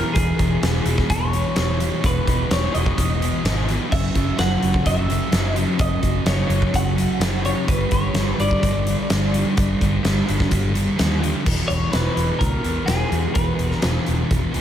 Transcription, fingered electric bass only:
0.16 0.32 E1 medium
0.39 0.55 E1 medium
0.63 0.79 E1 loud
0.85 1.02 E1 loud
1.10 1.42 E1 loud
1.57 1.89 E1 medium
2.04 2.20 E1 medium
2.28 2.43 E1 medium
2.51 2.67 E1 loud
2.75 2.91 E1 loud
2.98 3.30 E1 loud
3.44 3.77 G#1 loud
3.92 4.08 F#1 medium
4.15 4.31 F#1 medium
4.39 4.55 F#1 loud
4.63 4.79 F#1 loud
4.86 5.19 F#1 loud
5.33 5.65 F#1 loud
5.80 5.96 F#1 medium
6.03 6.20 F#1 medium
6.26 6.42 F#1 loud
6.49 6.66 F#1 loud
6.74 7.07 F#1 loud
7.20 7.53 F#1 medium
7.69 7.85 G1 medium
7.92 8.08 G1 medium
8.14 8.31 G1 loud
8.39 8.56 G1 medium
8.63 8.95 G1 loud
9.11 9.43 G1 medium
9.58 9.74 G1 medium
9.82 9.98 G1 medium
10.05 10.21 G1 medium
10.29 10.45 G1 loud
10.52 10.85 G1 loud
11.00 11.32 D#2 medium
11.47 11.61 E1 medium
11.70 11.84 E1 medium
11.93 12.08 E1 loud
12.17 12.31 E1 medium
12.41 12.55 C#2 loud
12.64 12.79 E2 medium
12.88 13.02 E1 loud
13.11 13.26 E2 medium
13.36 13.50 E1 medium
13.59 13.73 E1 medium
13.84 13.98 E1 medium
14.08 14.22 E1 medium
14.31 14.45 E1 loud
14.55 14.61 E1 medium

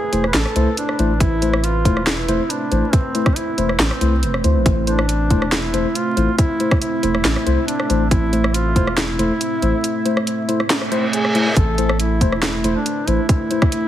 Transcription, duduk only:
0.00 0.27 G#4 loud
0.28 0.36 B4 medium
0.34 0.77 A4 loud
0.78 1.18 D4 loud
1.21 1.65 E4 loud
1.64 2.08 F4 loud
2.07 2.52 E4 loud
2.50 2.95 D4 loud
2.93 3.38 C4 loud
3.37 3.79 E4 medium
3.80 4.40 C4 medium
4.87 5.53 D4 loud
5.52 5.96 E4 loud
5.95 6.37 F4 loud
6.38 6.78 E4 loud
6.81 7.64 E4 loud
7.67 8.08 D4 loud
8.11 8.55 E4 loud
8.54 8.99 F4 loud
8.97 10.86 E4 loud
11.13 11.58 G#4 loud
11.57 11.99 A4 loud
12.00 12.40 E4 loud
12.43 12.73 E4 loud
12.76 13.09 D4 loud
13.08 13.29 E4 loud
13.29 13.88 E4 loud

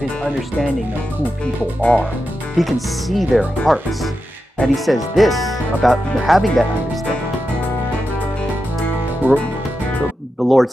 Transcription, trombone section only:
4.75 4.82 E3 medium
4.75 4.81 E4 medium
4.89 5.16 E3 loud
4.89 5.15 E4 medium
5.17 5.57 B2 loud
5.17 5.58 B3 loud
5.61 5.74 A2 medium
5.61 5.75 A3 loud
5.75 6.02 G2 medium
5.75 6.03 G3 loud
6.04 6.31 G2 medium
6.04 6.31 G3 loud
6.34 6.91 E3 loud
6.34 6.87 E4 medium
7.06 7.12 E3 loud
7.06 7.13 E4 medium
7.20 7.47 E3 medium
7.20 7.47 E4 medium
7.50 7.93 B2 loud
7.50 7.93 B3 loud
7.94 8.00 A2 medium
7.94 8.00 A3 loud
8.07 8.34 G2 medium
8.07 8.34 G3 medium
8.37 8.63 G2 medium
8.37 8.63 G3 loud
8.66 9.23 E3 loud
8.66 9.23 E4 medium
9.37 9.44 E3 medium
9.37 9.44 E4 medium
9.51 9.78 E3 medium
9.51 9.79 E4 medium
9.81 10.11 B2 medium
9.81 10.11 B3 loud

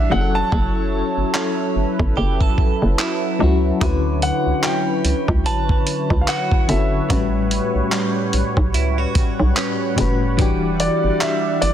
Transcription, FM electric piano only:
0.10 1.43 F#3 medium
0.10 1.44 C#4 medium
0.10 1.45 E4 medium
0.14 0.20 G#4 medium
0.21 1.49 A4 medium
3.39 3.70 F#3 medium
3.39 3.70 C#4 medium
3.39 3.71 E4 medium
3.44 3.72 F#4 medium
3.81 4.94 D3 medium
3.81 4.95 C#4 medium
3.81 4.95 E4 medium
3.81 4.96 F#4 medium
3.85 4.96 B4 medium
6.68 6.98 D3 medium
6.68 6.99 C#4 medium
6.68 6.99 E4 medium
6.68 7.00 F#4 medium
6.72 7.00 A4 medium
7.09 8.22 A2 medium
7.09 8.23 G3 medium
7.09 8.23 C#4 medium
7.09 8.24 F#4 medium
7.13 8.24 B4 medium
9.96 10.27 A2 medium
9.96 10.27 G3 medium
9.96 10.28 C#4 medium
9.96 10.28 F#4 medium
10.00 10.29 B4 loud
10.37 11.51 E3 medium
10.37 11.52 D4 medium
10.37 11.52 F#4 medium
10.41 11.53 G4 loud

